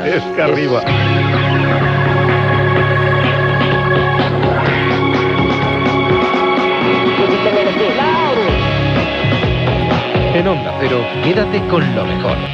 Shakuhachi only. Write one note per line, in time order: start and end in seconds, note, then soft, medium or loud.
0.00 0.10 A#4 medium
0.11 1.12 C#5 loud
1.43 1.89 D#5 loud
1.88 1.93 F#5 medium
1.92 2.35 F5 loud
2.33 3.66 D#5 loud
3.65 4.54 C#5 loud
4.53 5.41 A#4 medium
5.41 6.02 G#4 medium
5.41 5.46 A#4 medium
6.31 7.19 F#4 medium
7.18 7.24 F5 medium
7.23 8.07 D#5 loud
8.06 10.26 C#5 medium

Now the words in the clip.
aparezca Es- arriba. En Onda Cero, quédate con lo mejor.